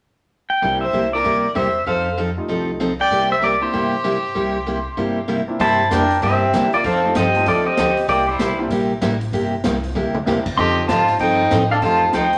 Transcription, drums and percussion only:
5.60 kick soft
5.60 open hi-hat soft
5.91 snare medium
5.91 closed hi-hat medium
6.11 open hi-hat soft
6.22 kick soft
6.22 open hi-hat soft
6.53 snare medium
6.53 closed hi-hat medium
6.73 open hi-hat soft
6.84 kick soft
6.84 open hi-hat soft
7.15 snare medium
7.15 closed hi-hat medium
7.35 open hi-hat soft
7.46 kick soft
7.46 open hi-hat soft
7.77 snare medium
7.77 closed hi-hat medium
7.97 open hi-hat soft
8.08 kick soft
8.08 open hi-hat medium
8.39 snare medium
8.39 closed hi-hat medium
8.70 kick soft
8.70 open hi-hat soft
9.02 snare medium
9.02 closed hi-hat medium
9.21 open hi-hat soft
9.33 kick soft
9.33 open hi-hat soft
9.64 snare medium
9.64 closed hi-hat soft
9.84 open hi-hat soft
9.95 mid tom soft
10.15 mid tom medium
10.26 snare medium
10.46 kick medium
10.46 crash medium
10.58 kick soft
10.89 snare medium
10.89 closed hi-hat soft
11.08 open hi-hat soft
11.19 kick soft
11.19 open hi-hat soft
11.51 snare medium
11.51 closed hi-hat medium
11.82 kick soft
11.82 open hi-hat soft
12.13 snare medium
12.13 closed hi-hat soft
12.33 open hi-hat soft

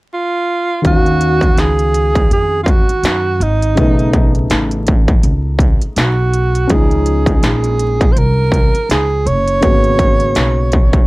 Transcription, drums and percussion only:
0.85 kick loud
0.85 closed hi-hat medium
1.06 closed hi-hat soft
1.21 closed hi-hat medium
1.41 kick medium
1.41 closed hi-hat soft
1.57 snare medium
1.57 closed hi-hat medium
1.79 closed hi-hat soft
1.94 closed hi-hat medium
2.15 kick medium
2.15 closed hi-hat medium
2.31 closed hi-hat medium
2.66 kick medium
2.66 closed hi-hat medium
2.89 closed hi-hat soft
3.04 snare loud
3.04 closed hi-hat medium
3.41 closed hi-hat medium
3.62 closed hi-hat soft
3.77 kick loud
3.77 closed hi-hat medium
3.99 closed hi-hat soft
4.13 kick medium
4.13 closed hi-hat medium
4.35 closed hi-hat soft
4.50 snare loud
4.50 closed hi-hat medium
4.71 closed hi-hat soft
4.87 kick medium
4.87 closed hi-hat medium
5.08 kick medium
5.08 closed hi-hat medium
5.23 closed hi-hat medium
5.59 kick medium
5.59 closed hi-hat medium
5.82 closed hi-hat soft
5.96 snare loud
5.96 closed hi-hat medium
6.34 closed hi-hat medium
6.55 closed hi-hat soft
6.69 kick loud
6.69 closed hi-hat medium
6.91 closed hi-hat soft
7.06 closed hi-hat medium
7.26 kick medium
7.26 closed hi-hat soft
7.43 snare medium
7.43 closed hi-hat medium
7.64 closed hi-hat soft
7.79 closed hi-hat medium
8.01 kick medium
8.01 closed hi-hat soft
8.17 closed hi-hat medium
8.52 kick medium
8.52 closed hi-hat medium
8.75 closed hi-hat medium
8.90 snare loud
8.90 closed hi-hat medium
9.27 closed hi-hat medium
9.48 closed hi-hat soft
9.63 kick loud
9.63 closed hi-hat medium
9.84 closed hi-hat soft
9.99 kick medium
9.99 closed hi-hat medium
10.20 closed hi-hat soft
10.35 snare loud
10.35 closed hi-hat medium
10.72 kick medium
10.72 closed hi-hat medium
10.93 kick medium
10.93 closed hi-hat medium

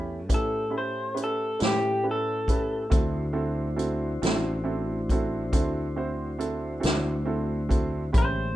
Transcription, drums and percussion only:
0.30 kick medium
0.30 closed hi-hat medium
1.17 closed hi-hat soft
1.60 snare medium
1.60 closed hi-hat medium
2.48 kick medium
2.48 closed hi-hat medium
2.92 kick loud
2.92 closed hi-hat medium
3.79 closed hi-hat soft
4.23 snare medium
4.23 closed hi-hat medium
5.09 kick medium
5.09 closed hi-hat soft
5.53 kick medium
5.53 closed hi-hat medium
6.40 closed hi-hat medium
6.83 snare medium
6.83 closed hi-hat medium
7.71 kick medium
7.71 closed hi-hat medium
8.14 kick loud
8.14 closed hi-hat medium

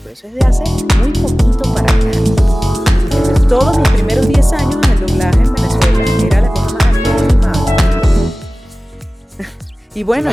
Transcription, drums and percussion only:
0.41 kick loud
0.41 closed hi-hat medium
0.41 shaker medium
0.54 shaker soft
0.66 open hi-hat loud
0.78 closed hi-hat soft
0.78 shaker medium
0.90 kick loud
0.90 clap loud
0.90 closed hi-hat medium
0.90 shaker medium
1.03 shaker soft
1.15 open hi-hat medium
1.27 shaker medium
1.39 kick loud
1.39 closed hi-hat medium
1.39 shaker medium
1.52 shaker soft
1.64 open hi-hat loud
1.64 tambourine medium
1.77 closed hi-hat soft
1.77 shaker medium
1.88 kick loud
1.88 clap loud
1.88 closed hi-hat medium
1.88 shaker medium
2.01 closed hi-hat medium
2.01 shaker soft
2.13 open hi-hat medium
2.13 tambourine loud
2.26 closed hi-hat medium
2.26 tambourine medium
2.26 high conga medium
2.26 shaker medium
2.38 kick loud
2.38 closed hi-hat medium
2.38 shaker medium
2.50 low conga medium
2.50 shaker soft
2.62 open hi-hat loud
2.62 tambourine medium
2.75 closed hi-hat soft
2.75 tambourine medium
2.75 shaker medium
2.87 kick loud
2.87 clap loud
2.87 closed hi-hat medium
2.87 shaker medium
3.00 shaker soft
3.11 open hi-hat loud
3.11 tambourine loud
3.24 shaker medium
3.36 kick loud
3.36 closed hi-hat medium
3.36 shaker medium
3.49 shaker soft
3.61 open hi-hat loud
3.61 tambourine loud
3.61 low conga medium
3.73 closed hi-hat soft
3.73 tambourine soft
3.73 shaker medium
3.85 kick loud
3.85 clap loud
3.85 closed hi-hat medium
3.85 shaker medium
3.98 closed hi-hat soft
3.98 shaker soft
4.10 open hi-hat loud
4.10 tambourine medium
4.22 closed hi-hat medium
4.22 tambourine medium
4.22 high conga medium
4.22 shaker medium
4.34 kick loud
4.34 closed hi-hat medium
4.34 tambourine soft
4.34 shaker medium
4.47 shaker soft
4.59 open hi-hat loud
4.59 tambourine medium
4.71 closed hi-hat soft
4.71 tambourine soft
4.71 shaker medium
4.83 kick loud
4.83 clap loud
4.83 closed hi-hat medium
4.83 shaker medium
4.96 shaker soft
5.08 open hi-hat loud
5.08 tambourine loud
5.21 tambourine medium
5.21 shaker medium
5.33 kick loud
5.33 closed hi-hat medium
5.33 shaker medium
5.46 shaker soft
5.57 open hi-hat loud
5.57 tambourine medium
5.70 closed hi-hat soft
5.70 tambourine soft
5.70 shaker medium
5.82 kick loud
5.82 clap loud
5.82 closed hi-hat medium
5.82 shaker medium
5.95 closed hi-hat soft
5.95 shaker soft
6.07 open hi-hat loud
6.07 tambourine medium
6.19 closed hi-hat medium
6.19 tambourine soft
6.19 high conga medium
6.19 shaker medium
6.31 kick loud
6.31 closed hi-hat medium
6.31 tambourine soft
6.31 shaker medium
6.43 low conga medium
6.43 shaker soft
6.56 open hi-hat loud
6.56 tambourine medium
6.68 closed hi-hat soft
6.68 tambourine soft
6.68 shaker medium
6.80 kick loud
6.80 clap loud
6.80 closed hi-hat medium
6.80 shaker medium
6.93 shaker soft
7.05 open hi-hat medium
7.05 tambourine medium
7.18 tambourine medium
7.18 shaker medium
7.30 kick loud
7.30 closed hi-hat medium
7.30 shaker medium
7.42 closed hi-hat soft
7.42 shaker soft
7.54 open hi-hat loud
7.54 tambourine medium
7.54 low conga medium
7.66 closed hi-hat soft
7.66 tambourine medium
7.66 shaker medium
7.79 kick loud
7.79 clap loud
7.79 closed hi-hat medium
7.79 shaker medium
7.92 closed hi-hat soft
7.92 shaker soft
8.03 kick loud
8.03 crash medium
8.03 tambourine medium
8.16 tambourine medium
8.16 high conga loud

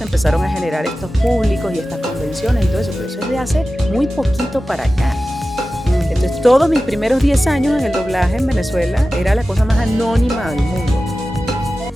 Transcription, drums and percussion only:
0.13 kick medium
0.13 cross-stick soft
0.13 closed hi-hat soft
0.13 low conga medium
0.26 kick medium
0.26 closed hi-hat medium
0.26 low conga medium
0.56 closed hi-hat medium
0.72 closed hi-hat soft
0.85 cross-stick medium
0.85 closed hi-hat medium
1.01 closed hi-hat soft
1.01 high conga medium
1.15 kick medium
1.15 closed hi-hat medium
1.15 low conga medium
1.30 closed hi-hat soft
1.30 high conga medium
1.43 kick medium
1.43 closed hi-hat medium
1.43 muted conga soft
1.59 closed hi-hat soft
1.73 closed hi-hat medium
1.73 muted conga soft
1.90 closed hi-hat soft
1.90 high conga soft
2.03 cross-stick loud
2.03 closed hi-hat medium
2.19 closed hi-hat soft
2.19 high conga medium
2.32 open hi-hat medium
2.32 muted conga soft
2.47 kick medium
2.47 cross-stick soft
2.47 closed hi-hat soft
2.47 low conga medium
2.62 kick loud
2.62 closed hi-hat medium
2.62 low conga medium
2.79 closed hi-hat soft
2.91 closed hi-hat medium
2.91 muted conga soft
3.08 closed hi-hat soft
3.21 cross-stick medium
3.21 closed hi-hat medium
3.36 closed hi-hat soft
3.36 high conga medium
3.50 kick medium
3.50 closed hi-hat medium
3.50 low conga medium
3.66 closed hi-hat soft
3.66 high conga medium
3.78 kick medium
3.78 closed hi-hat medium
3.78 muted conga soft
3.95 closed hi-hat soft
4.10 closed hi-hat medium
4.25 kick medium
4.25 closed hi-hat soft
4.25 high conga medium
4.38 cross-stick loud
4.38 closed hi-hat medium
4.55 high conga medium
4.68 open hi-hat medium
4.84 kick medium
4.84 closed hi-hat soft
4.84 low conga medium
4.98 kick loud
4.98 closed hi-hat medium
4.98 muted conga soft
4.98 low conga medium
5.15 closed hi-hat soft
5.27 closed hi-hat medium
5.27 muted conga soft
5.44 closed hi-hat soft
5.56 cross-stick loud
5.56 closed hi-hat medium
5.56 muted conga soft
5.73 high conga medium
5.86 kick medium
5.86 closed hi-hat medium
5.86 low conga medium
6.02 closed hi-hat soft
6.02 high conga medium
6.15 kick medium
6.15 closed hi-hat medium
6.32 closed hi-hat soft
6.46 closed hi-hat medium
6.46 muted conga soft
6.62 closed hi-hat medium
6.62 high conga medium
6.75 cross-stick loud
6.75 closed hi-hat medium
6.75 muted conga soft
6.91 high conga medium
7.04 open hi-hat medium
7.20 kick medium
7.20 cross-stick soft
7.20 closed hi-hat soft
7.20 low conga medium
7.34 kick loud
7.34 closed hi-hat medium
7.34 muted conga soft
7.34 low conga medium
7.63 closed hi-hat medium
7.63 muted conga soft
7.80 closed hi-hat soft
7.93 cross-stick loud
7.93 closed hi-hat medium
7.93 muted conga soft
8.08 closed hi-hat soft
8.08 high conga medium
8.22 kick medium
8.22 closed hi-hat medium
8.22 low conga medium
8.38 closed hi-hat soft
8.38 high conga medium
8.51 kick medium
8.51 closed hi-hat medium
8.67 closed hi-hat soft
8.82 closed hi-hat medium
8.82 muted conga soft
8.97 kick medium
8.97 closed hi-hat medium
8.97 high conga medium
9.11 cross-stick loud
9.11 closed hi-hat medium
9.27 kick medium
9.27 high conga medium
9.40 open hi-hat medium
9.56 kick medium
9.56 closed hi-hat soft
9.56 low conga medium
9.70 kick loud
9.70 crash medium
9.70 low conga medium
9.99 closed hi-hat medium
9.99 muted conga soft
10.15 kick medium
10.29 cross-stick medium
10.29 closed hi-hat medium
10.44 high conga medium
10.58 kick medium
10.58 open hi-hat soft
10.74 high conga medium
10.87 kick medium
10.87 closed hi-hat medium
11.18 closed hi-hat medium
11.34 high conga medium
11.47 cross-stick loud
11.47 closed hi-hat medium
11.63 high conga medium
11.77 open hi-hat medium

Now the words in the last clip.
empezaron a generar estos públicos y estas convenciones y todo eso. Pero eso es de hace muy poquito para acá. Entonces, todos mis primeros 10 años en el doblaje en Venezuela era la cosa más anónima del mundo.